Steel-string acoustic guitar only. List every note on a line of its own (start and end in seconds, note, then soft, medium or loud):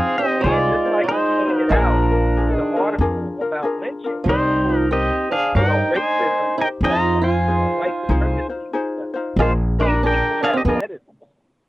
0.00 0.17 C4 medium
0.19 0.42 C4 medium
0.41 1.02 G#3 medium
1.04 1.51 G#3 medium
1.51 1.66 F#3 medium
1.69 2.54 F3 medium
2.54 2.94 D#3 medium
4.24 4.71 G3 medium
4.71 4.85 F3 medium
4.91 5.28 C4 medium
5.31 5.53 D4 medium
5.56 5.92 D#4 medium
5.95 6.54 D#4 medium
6.58 6.64 D#4 medium
6.85 7.20 F4 medium
7.22 8.45 F4 medium
9.39 9.49 G#3 medium
9.80 10.01 G3 medium
10.03 10.39 D4 medium
10.43 10.53 D4 medium
10.53 10.58 C4 medium
10.65 10.80 A#3 medium